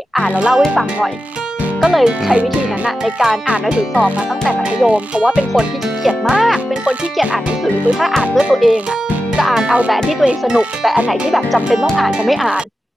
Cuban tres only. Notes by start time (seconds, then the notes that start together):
0.42 G4
0.89 D4
1.36 A#4
1.83 D4
2.06 A3
2.53 C4
3.00 A4
3.24 D4
3.71 D4
4.18 G4
4.66 D4
5.12 A#4
5.59 D4
5.82 A3
6.29 C4
6.76 A4
6.99 D4
7.46 D4
7.93 G4
8.40 D4
8.87 A#4
9.33 D4
9.57 A3
10.03 C4
10.50 A4
10.73 D4
11.20 D4
11.67 G4
12.13 D4
12.59 A#4